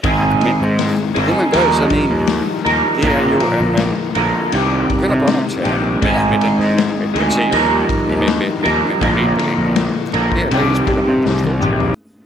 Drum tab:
RD |x-x-x-x-x-x-x-x-|x-x-x-x-x-x-x-x-|x-x-x-x-x-x-x-x-|x-x-x-x-x-x-----|
SD |----o-------o---|----o-------o---|---oo-------o---|----o-------o---|
T1 |----------------|----------------|----------------|-------------o--|
T2 |----------------|----------------|----------------|--------------o-|
FT |----------------|----------------|----------------|---------------o|
BD |o---------o-----|o---------o-----|o---------o-----|o------o--o-----|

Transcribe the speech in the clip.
men, men det man gør i sådan en, det er jo, at man... Du kender båndoptageren med, ja. med, den, med, med, med tapen, ja. med, med, med, med magnetbelægningen. Her der indspiller man på en ståltråd.